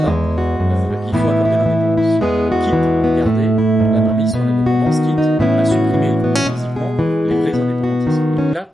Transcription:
0.07 E2 G#3
0.38 F#4
0.60 F#2
0.90 G#2
1.13 A2 E3 B3 E4
1.45 E4
1.66 E3
1.97 E4
2.20 E2 E3 G#3 B3 G#4
2.52 F#4
2.73 E3
3.04 B3
3.26 A2 A3
3.58 E4
3.80 G#2
4.11 A2
4.34 B2 B3
4.66 F#4
4.86 D#3
5.18 D#4
5.39 A2 E3 B3 C#4 E4
5.71 F#4
5.94 E3
6.24 B3
6.35 C#4
6.46 B2 G#3
6.76 G#4
6.99 E3
7.31 B3
7.53 B2 B3
7.84 F#4
8.07 D#3
8.38 C#4

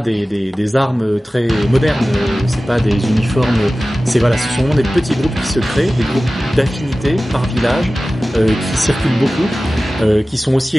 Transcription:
1.49 B0 B1, kick, china
1.62 B0 B1, kick
1.75 B0 B1, kick
1.88 D1 D2, kick
2.01 B0 B1, snare, china
2.14 B0 B1, kick
2.26 D1 D2, kick
2.40 B0 B1, kick
2.53 B0 B1, kick, china
2.78 B0 B1, kick
2.91 B0 B1, kick
3.03 snare, china
3.17 B0 B1, kick
3.30 B0 B1, kick
3.42 B0 B1, kick
3.55 A1 A2, kick, china
3.68 B0 B1, kick
3.81 C#1 C#2, kick
3.94 B0 B1, kick
4.07 snare, china
4.20 B0 B1, kick
4.33 B1 B2, kick
4.59 B0 B1, kick, china
4.72 B0 B1, kick
4.85 G1 G2, kick
4.98 B0 B1, kick
5.10 B0 B1, snare, china
5.24 B0 B1, kick
5.36 B0 B1, kick
5.49 B0 B1, kick
5.62 B0 B1, kick, china, crash
5.75 B0 B1, kick
5.88 B0 B1, kick
6.01 D1 D2, kick
6.14 B0 B1, snare, china
6.27 B0 B1, kick
6.40 D1 D2, kick
6.53 B0 B1, kick
6.66 B0 B1, kick, china
6.92 B0 B1, kick
7.05 B0 B1, kick
7.18 snare, china
7.30 B0 B1, kick
7.44 B0 B1, kick
7.57 B0 B1, kick
7.69 A1 A2, kick, china
7.82 B0 B1, kick
7.95 C#1 C#2, kick
8.08 B0 B1, kick
8.22 snare, china
8.35 B0 B1, kick
8.48 F#1 F#2, kick
8.73 A1 A2, kick, china
8.86 B0 B1, kick
8.99 A1 A2, kick
9.26 B0 B1, snare, china
9.51 C#1 C#2, snare
9.64 floor tom
9.76 B0 B1 F#2 B2 F#3 D4, kick, snare, crash

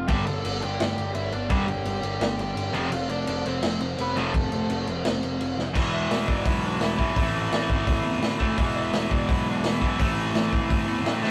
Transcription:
Already playing: F5
0.08 G1 G2 D3 G3 B3 D4 G4 G5, kick, crash
0.25 G1 A4 A5, crash
0.45 G1, crash
0.60 G1 D3 G3 G4 G5, crash
0.64 G2
0.80 G1, snare, crash
0.98 G1, crash
1.14 G1 E4 E5, crash
1.32 G1 D4 D5, crash
1.49 G1 G2 D3 G3 B3 D4 G4 G5, kick, crash
1.67 G1 G4 G5, crash
1.85 G1, crash
2.02 G1 G2 D3 G3, crash
2.20 G1, snare, crash
2.38 G1 G4 G5, crash
2.55 G1, crash
2.72 F1 F2 C3 F3 A3 C4, crash
2.90 F1 F4, crash
2.94 F5
3.09 F1 D4 D5, crash
3.27 F1 F2 C3, crash
3.31 F3
3.46 F1 C4 C5, crash
3.63 F1, snare, crash
3.80 F1, crash
3.97 F1 B3 B4, crash
4.15 F1 F2 C3 F3 A3 C4 A4, crash
4.34 F1, kick, crash
4.51 F1, crash
4.68 F1 F2 C3 F3, crash
4.87 F1, crash
5.05 F1, snare, crash
5.23 F1, crash
5.40 F1, crash
5.57 F1, snare
5.75 E1 E2 B2 E3 G#3 B3 E4, kick, crash
5.94 E5
6.10 E1, snare, open hi-hat
6.28 D5, kick
6.45 B1 E4, kick, open hi-hat
6.64 D4
6.81 E1 E4, snare, open hi-hat
6.98 B1 E2 B2 E3 G#3 B3 E4, kick
7.15 A1 A2 E3 A3 C4 E4, kick, open hi-hat
7.51 A1, snare, open hi-hat
7.69 G#1, kick
7.87 A1, kick, open hi-hat
8.05 E2
8.22 D2, snare, open hi-hat
8.40 A2 E3 A3 C4 E4, kick
8.58 E1 E2 B2 E3 G#3 B3, kick, open hi-hat
8.62 E4
8.76 E5
8.93 E1, snare, open hi-hat
9.11 D5, kick
9.29 B1 E4, kick, open hi-hat
9.49 D4
9.63 E1 E4, snare, open hi-hat
9.80 B1 E2 B2 E3 G#3 B3 E4, kick
9.86 E3
9.99 A1 A2 E3 A3 C4 E4, kick, open hi-hat
10.34 A1, snare, open hi-hat
10.52 G#1, kick
10.70 A1, kick, open hi-hat
10.87 E2
11.04 D2 E5 G5, snare, open hi-hat
11.21 A2 E3 A3 C4 E4 E5 G5, snare

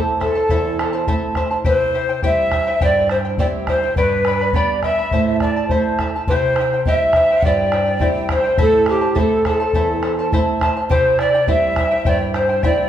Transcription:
Already playing: A3 C4 E4 A4 C5 E5 A5
0.20 E4 A4 C5 E5 A5, bombo rim, bombo low
0.35 E4 C5 A5
0.49 E2 E4 A4 C5 E5 A5, bombo low
0.79 E4 C5 E5 A5, bombo rim
0.93 E4 C5 A5
1.07 A3 C4 E4 A4 C5 E5 A5, bombo low
1.35 E4 C5 E5 A5, bombo rim, bombo low
1.51 E4 C5 A5
1.64 C3 E4 G4 C5 E5 G5, bombo low
1.94 E4 C5 E5 G5
2.09 E4 C5 G5
2.22 G3 C4 E4 G4 C5 E5 G5, bombo low
2.51 E4 C5 E5 G5, bombo rim, bombo low
2.67 E4 C5 G5
2.81 G2 E4 G4 C5 D5 E5 G5, bombo low
3.09 E4 C5 E5 G5, bombo rim
3.25 E4 C5 G5
3.38 G3 C4 E4 G4 C5 D5 E5 G5, bombo low
3.67 E4 C5 E5 G5, bombo rim, bombo low
3.83 E4 C5 G5
3.96 G2 G4 B4 D5 G5 B5, bombo low
4.25 B4 D5 G5 B5, bombo rim
4.41 B4 D5 B5
4.53 G3 B3 D4 G4 B4 D5 G5 B5, bombo low
4.83 B4 D5 E5 G5 B5, bombo rim, bombo low
4.99 B4 D5 B5
5.11 A2 E4 A4 C5 E5 A5, bombo low
5.40 E4 A4 D5 E5 A5, bombo rim, bombo low
5.56 E4 A4 A5
5.68 A3 C4 E4 A4 C5 E5 A5, bombo low
5.99 E4 A4 E5 A5, bombo rim, bombo low
6.16 E4 A4 A5
6.27 C3 E4 G4 C5 E5, bombo low
6.31 G5
6.56 E4 C5 E5, bombo rim
6.61 G5
6.73 E4 C5 G5
6.85 G3 C4 E4 G4 C5 E5 G5, bombo low
7.13 E4 C5 E5 G5, bombo rim, bombo low
7.31 E4 C5 G5
7.42 G2 E4 G4 D5 E5 G5, bombo low
7.46 C5 G5
7.72 E4 C5 E5 G5, bombo rim
7.86 E4 C5 G5
7.99 G3 C4 E4 G4 C5 E5 G5, bombo low
8.29 E4 C5 E5 G5, bombo rim, bombo low
8.34 C5
8.43 E4 C5 G5
8.58 A2 E4 A4 C5 E5 A5, bombo low
8.62 A4
8.86 E4 G4 C5 E5 A5, bombo rim
8.90 G4
9.01 E4 C5 A5
9.15 A3 C4 E4 A4 C5 E5 A5, bombo low
9.19 A4
9.45 E4 A4 C5 E5 A5, bombo rim, bombo low
9.60 E4 C5 A5
9.73 E2 E4 A4 C5 E5 A5, bombo low
10.03 E4 C5 E5 A5, bombo rim
10.19 E4 C5 A5
10.32 A3 C4 E4 A4 C5 E5 A5, bombo low
10.61 E4 C5 E5 A5, bombo rim, bombo low
10.77 E4 C5 A5
10.90 C3 E4 G4 C5 E5 G5, bombo low
11.19 E4 C5 D5 E5 G5, bombo rim
11.35 E4 C5 G5
11.47 G3 C4 E4 G4 C5 E5 G5, bombo low
11.76 E4 C5 E5 G5, bombo rim, bombo low
11.91 E4 C5 G5
12.05 G2 E4 G4 C5 D5 E5 G5, bombo low
12.34 E4 C5 E5 G5, bombo rim
12.49 E4 C5 G5
12.63 G3 C4 E4 G4 C5 D5 E5 G5, bombo low

